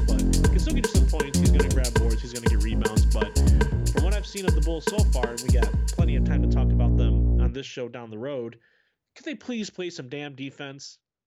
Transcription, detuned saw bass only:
0.08 F1
0.69 D#1
0.94 C2
1.34 F2
1.70 F1
1.96 A#1
2.71 G#1
3.35 C#2
3.72 A#1
5.99 A#1

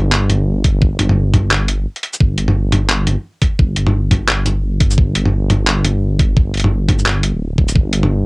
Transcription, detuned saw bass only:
Already playing: G1
0.82 G1
0.99 G1
2.20 G1
3.07 G1
3.59 G1
3.77 G1
4.98 G1
5.15 G1
6.37 G1
6.54 G1
7.34 D1
7.76 G1

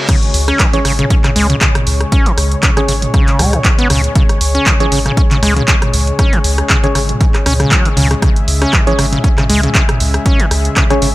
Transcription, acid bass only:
0.09 C#3
0.48 C#4
0.60 C#3
0.73 E3
0.85 C#3
0.99 C#3
1.10 C#4
1.24 C#3
1.36 G#3
1.50 C#3
1.61 C#3
2.12 C#4
2.26 C#3
2.63 C#3
2.77 D3
2.89 C#3
3.14 C#3
3.39 G#3
3.53 C#3
3.79 B3
3.90 C#3
4.16 C#3
4.55 C#4
4.66 C#3
4.80 E3
4.92 C#3
5.06 C#3
5.17 C#4
5.31 C#3
5.43 G#3
5.57 C#3
5.68 C#3
6.19 C#4
6.33 C#3
6.70 C#3
6.84 D3
6.95 C#3
7.21 C#3
7.46 C#4
7.60 C#3
7.71 F#3
7.85 C#3
7.97 C#3
8.11 C#3
8.22 C#3
8.62 C#4
8.73 C#3
8.87 E3
8.99 C#3
9.12 C#3
9.24 C#4
9.38 C#3
9.50 G#3
9.63 C#3
9.75 C#3
10.26 C#4
10.40 C#3
10.77 C#3
10.90 D3
11.02 C#3

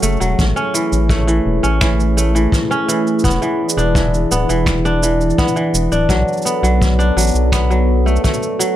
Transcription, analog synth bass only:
0.03 F#1
0.20 E1
0.39 A1
0.92 A1
1.46 E1
1.64 A1
3.24 E1
3.77 E1
4.31 D1
4.49 E1
5.74 E1
5.92 D1
6.09 B1
6.63 B1
7.16 A1
7.34 B1

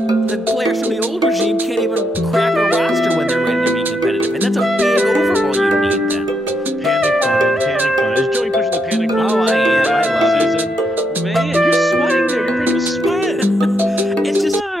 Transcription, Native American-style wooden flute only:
2.34 E5
2.52 D5 E5
2.71 E5 F5
3.28 B4
4.61 E5
4.78 D5 E5
4.97 B4
5.35 A4
5.55 G4
6.84 E5
7.03 D5
7.19 C5 D5
7.57 E5
7.75 D5
7.79 C5
9.11 A4
9.31 A4
9.50 C5
9.86 F5
10.04 E5
11.35 E5
11.54 D5
12.10 C5
12.28 B4

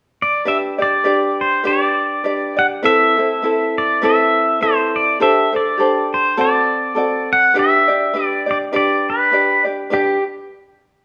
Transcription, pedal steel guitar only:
0.22 D5
0.48 E5
0.82 D5
1.41 C5
1.67 D5
2.59 F#5
2.86 E5
3.78 D5
4.05 E5
4.63 C5
4.96 D5
5.22 E5
5.56 D5
6.14 C5
6.41 D5
7.33 F#5
7.59 E5
8.25 D5
8.51 D5
8.76 D5
9.10 B4
9.94 G4

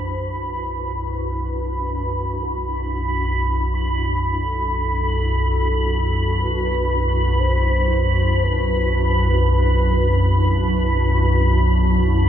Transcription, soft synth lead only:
Already playing: C5
0.41 B4
2.42 F#4
4.38 A4
6.40 B4
7.39 C5
8.43 B4
10.44 B4

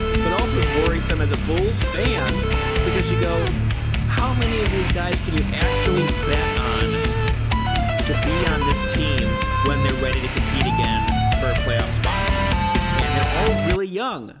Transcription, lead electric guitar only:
Already playing: A4
1.84 C5
1.94 B4
2.07 A4
2.19 C5
2.30 B4
2.43 A4
2.55 A4
5.62 B4
5.73 B4
5.85 A4
5.98 B4
6.08 B4
6.23 A4
6.35 A4
7.52 B5
7.67 F#5
7.78 F5
7.89 E5
8.03 D5
8.15 E5
8.27 C5
8.41 B4
8.50 A4
8.61 B4
8.73 C5
10.63 A5
11.12 F#5
11.33 E5
11.59 D5
12.06 D5 B5
12.29 D5 B5
12.52 C5 A5
12.76 C5 A5
13.01 A4 F#5
13.25 A4 F#5
13.49 E5

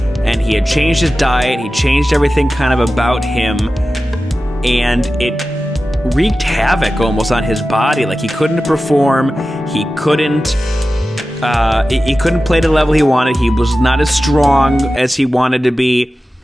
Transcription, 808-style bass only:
Already playing: A1
0.16 A1
0.34 A1
0.52 A1
1.07 F#1
1.79 B1
3.59 B1
3.77 B1
4.13 F#2
4.31 E1
5.04 B1
5.76 E1
5.94 E1
6.12 E1
6.30 E1
10.46 A1
11.00 A2
11.54 A1
11.72 A1
11.90 A1
12.08 A1
12.63 F#1
13.35 B1

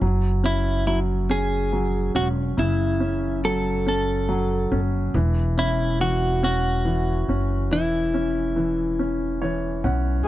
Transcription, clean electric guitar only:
0.46 E4
0.87 E4
1.31 G#4
2.16 F#4
2.59 E4
3.45 A4
3.88 A4
5.59 E4
6.01 F#4
6.44 F#4
7.73 E4

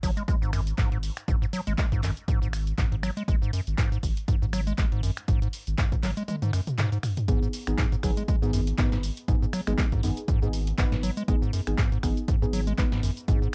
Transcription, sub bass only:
0.03 G#1
0.42 G#1
0.78 G#1
1.28 G#1
1.67 G#1
2.03 G#1
2.42 G#1
2.78 G#1
3.28 G#1
3.67 G#1
4.03 G#1
4.42 G#1
4.78 G#1
5.28 G#1
5.67 G#1
6.03 G#1
7.28 G#1
7.67 G#1
8.03 G#1
8.42 G#1
8.78 G#1
9.28 G#1
9.67 G#1
10.03 G#1
10.42 G#1
10.78 G#1
11.28 G#1
11.67 G#1
12.03 G#1
12.42 G#1
12.78 G#1
13.28 G#1

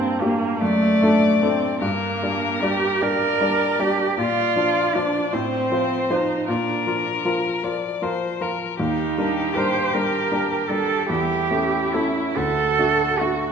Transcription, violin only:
0.60 D5
1.82 A#4
3.00 D5
4.17 D5
5.32 C5
6.48 A#4
7.64 D5
8.02 C5
8.41 A#4
8.79 G4
11.10 E4
12.38 F#4

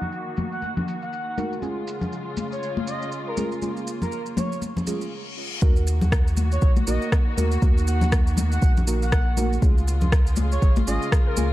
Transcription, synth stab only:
Already playing: A#3 D#4 F#4 A#4
1.37 A#3 D#4 F#4 A#4
1.62 G#3 C#4 F4 G#4
3.37 G#3 C#4 F4 G#4
3.62 G#3 C#4 F4 G#4
4.87 G#3 C#4 F4 G#4
5.62 A#3 D#4 F#4 A#4
6.87 A#3 D#4 F#4 A#4
7.37 A#3 D#4 F#4 A#4
7.62 A#3 D#4 F#4 A#4
8.87 A#3 D#4 F#4 A#4
9.37 A#3 D#4 F#4 A#4
9.62 G#3 C#4 F4 G#4
10.87 G#3 C#4 F4 G#4
11.37 G#3 C#4 F4 G#4

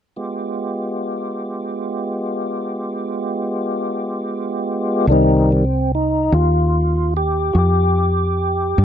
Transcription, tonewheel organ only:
0.16 G#3 B3 F4 G4
5.08 D#3 G3 C4 D4
5.13 D#4
5.52 C4
5.95 D#4
6.34 F4
7.17 G4
7.53 F#4
7.58 G4

